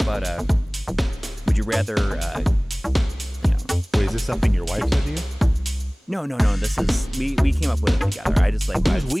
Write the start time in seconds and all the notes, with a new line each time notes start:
0.00 kick, snare, shaker
0.14 G1, shaker
0.25 open hi-hat, shaker
0.38 G1, shaker
0.49 G1, kick, shaker
0.74 open hi-hat, shaker
0.88 D1, shaker
0.99 kick, snare, shaker
1.13 shaker
1.23 snare, open hi-hat, shaker
1.37 shaker
1.48 kick, shaker
1.62 shaker
1.72 G2, open hi-hat, shaker
1.86 shaker
1.97 kick, snare, shaker
2.11 G1, shaker
2.21 open hi-hat, shaker
2.35 G1, shaker
2.46 F1, kick, shaker
2.71 open hi-hat, shaker
2.84 C2, shaker
2.95 kick, snare, shaker
3.09 shaker
3.20 open hi-hat, shaker
3.34 shaker
3.44 kick, shaker
3.59 shaker
3.69 F2, open hi-hat, shaker
3.83 shaker
3.94 kick, snare, shaker
4.07 F1, shaker
4.18 open hi-hat, shaker
4.32 F1, shaker
4.43 F1, kick, shaker
4.67 open hi-hat, shaker
4.81 C2, shaker
4.92 kick, snare, shaker
5.06 shaker
5.17 snare, open hi-hat, shaker
5.31 shaker
5.41 C2, kick, shaker
5.55 shaker
5.66 open hi-hat, shaker
5.80 shaker
6.40 G1, kick, crash, shaker
6.64 open hi-hat, shaker
6.78 D1, shaker
6.89 kick, snare, shaker
7.03 shaker
7.13 open hi-hat, shaker
7.28 shaker
7.38 D2, kick, shaker
7.52 shaker
7.63 open hi-hat, shaker
7.77 shaker
7.87 kick, snare, shaker
8.01 G2, shaker
8.12 open hi-hat, shaker
8.25 F1, shaker
8.36 G1, kick, shaker
8.61 open hi-hat, shaker
8.75 D1, shaker
8.86 kick, snare, shaker
9.00 shaker